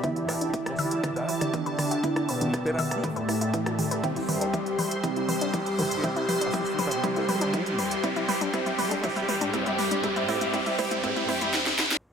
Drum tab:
HH |xxoxxxoxxxoxxxox|xxoxxxoxxxoxxxox|xxoxxxoxxxoxxxox|xxoxxxoxxxoxxxox|
SD |--r--r--r--r--r-|-r--r--r--r--r--|----------------|----------------|
T2 |o-----o-o--o--o-|o--o--o-o-----o-|o-o-o-o-o-o-o-o-|o-o-o-o-o-o-o-o-|
BD |o---o---o---o---|o---o---o---o---|o---o---o---o---|o---o---o---o---|

HH |xxoxxxoxxxoxxxox|xxoxxxoxxxox----|
SD |----------------|------------oooo|
T2 |oooooooooooooooo|oooooooooooo----|
BD |o---o---o---o---|o---o---o-------|